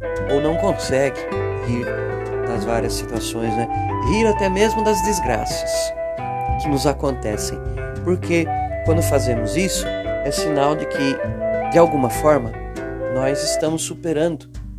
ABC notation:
X:1
M:12/8
L:1/16
Q:3/8=88
K:Em
V:1 name="Flute"
B2 d2 e2 B6 z12 | z6 g2 g2 b2 a4 a6 f2 | e4 e2 g6 z12 | z2 f2 e6 d2 c2 e2 e2 d4 c2 |
B2 d2 e2 g6 z6 c2 d2 e2 |]
V:2 name="Kora"
z2 f e f e d c B d c B A B c B A G F A G F E D- | D z d6 z6 d6 z4 | z2 B6 z6 F6 z4 | z2 d6 z6 d6 z4 |
z2 B6 z6 F6 z4 |]
V:3 name="Kora" clef=bass
E,4 z2 B,4 E,2 z4 C,4 C,4 | G,,4 z2 D,4 G,,2 z4 A,,4 A,,4 | E,4 z2 B,4 E,2 z4 C,4 C,4 | G,,4 z2 D,4 G,,2 z4 A,,4 A,,4 |
E,4 z2 B,4 E,2 z4 C,4 C,4 |]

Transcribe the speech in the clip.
ou não consegue rir das várias situações, né? Rir até mesmo das desgraças que nos acontecem, porque quando fazemos isso é sinal de que de alguma forma nós estamos superando